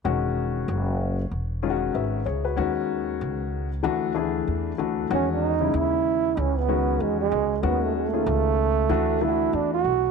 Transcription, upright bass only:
X:1
M:4/4
L:1/8
Q:"Swing 16ths" 1/4=95
K:E
V:1 name="Upright bass" clef=bass
E,,,2 F,,,2 E,,,2 G,,, C,, | D,,2 C,,2 =D,,2 E,, D,, | E,,2 D,,2 C,,2 E,, C,, | D,,2 C,,2 =D,,2 E,, B,,, |]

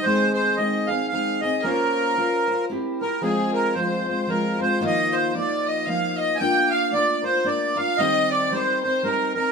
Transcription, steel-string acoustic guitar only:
X:1
M:3/4
L:1/8
Q:"Swing" 1/4=113
K:Ab
V:1 name="Steel-string acoustic guitar"
[A,CEA]2 [A,CEA] [CEA] [A,CEA] [CEA] | [B,DFBc]2 [DFBc] [FBc] [C=EGB] [EGB] | [K:Fdor] [F,A,CF]2 [F,A,CF] [A,CF] [F,A,CF] [A,CF] | [E,F,B,EF]2 [F,B,EF]2 [F,B,EF]2 |
[B,DFB]2 [B,DFB] [DFB] [B,DFB] [DFB] | [E,G,CEB]2 [G,CEB] [CEB] [G,CEB] [CEB] |]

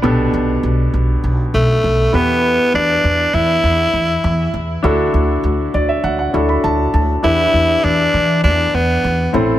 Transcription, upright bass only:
X:1
M:4/4
L:1/8
Q:1/4=100
K:Em
V:1 name="Upright bass" clef=bass
B,,, B,,, B,,, B,,, B,,, B,,, B,,, E,,- | E,, E,, E,, E,, E,, E,, E,, E,, | D,, D,, D,, D,, D,, D,, D,, D,, | E,, E,, E,, E, E,, E,, E,, A,,, |]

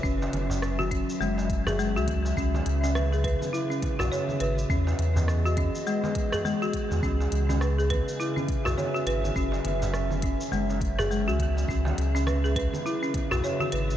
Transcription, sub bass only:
X:1
M:4/4
L:1/16
Q:"Swing 16ths" 1/4=103
K:C#m
V:1 name="Sub bass" clef=bass
F,,,2 F,,,4- F,,, z F,,,4- F,,, C,,3 | C,,2 C,,4- C,, z4 B,,, z2 G,,,2 | E,,2 E,,4- E,, z8 E,, | C,,2 C,,4- C,, z4 B,,, z2 G,,,2 |
F,,,2 F,,,4- F,,, z F,,,4- F,,, C,,3 | C,,2 C,,4- C,, z4 B,,, z2 G,,,2 |]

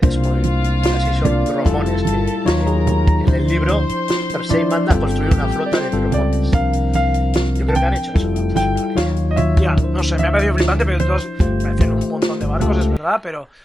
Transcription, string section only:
X:1
M:4/4
L:1/8
Q:1/4=74
K:Cmix
V:1 name="String section"
[Ff]4 [Aa]2 [Bb]2 | [cc']4 [Gg]4 | z8 | z8 |]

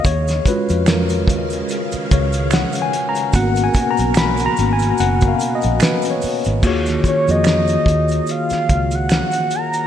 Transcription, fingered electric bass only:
X:1
M:4/4
L:1/16
Q:"Swing 16ths" 1/4=73
K:Ebm
V:1 name="Fingered electric bass" clef=bass
E,,2 z F,,3 E,,2 z2 D,,3 z3 | A,,,2 z C,,3 A,,,2 G,,,2 z B,,, z3 A,,, | E,,2 z F,,3 E,,2 z2 D,,3 z3 |]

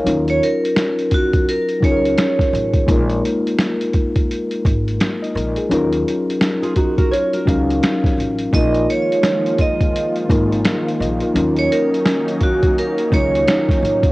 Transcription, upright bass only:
X:1
M:4/4
L:1/16
Q:"Swing 16ths" 1/4=85
K:Ebm
V:1 name="Upright bass" clef=bass
E,,2 z8 D,,2 z2 =A,,,2 | B,,,2 z8 A,,,2 z2 B,,, z | E,,2 z8 D,,2 z2 =A,,,2 | B,,,2 z8 A,,,2 z2 B,,, z |
E,,2 z8 D,,2 z2 =A,,,2 |]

